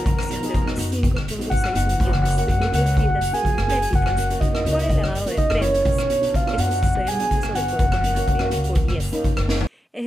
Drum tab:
HH |x-xxx-xxx-xxx-xx|x-xxx-xxx-xxx-xx|x-xxx-xxx-xxx-xx|x-xxx-xxx-xxx-xx|
SD |-r---r---r---r--|-r---r-------r--|-r---r---r---r--|-r---r-------r--|
FT |----------------|----------------|----------------|----------------|
BD |o---o---o---o---|o---o---o---o---|o---o---o---o---|o---o---o---o---|

HH |x-xxx-xxx-xxx---|
SD |-r---r---r---ro-|
FT |---------------o|
BD |o---o---o---o---|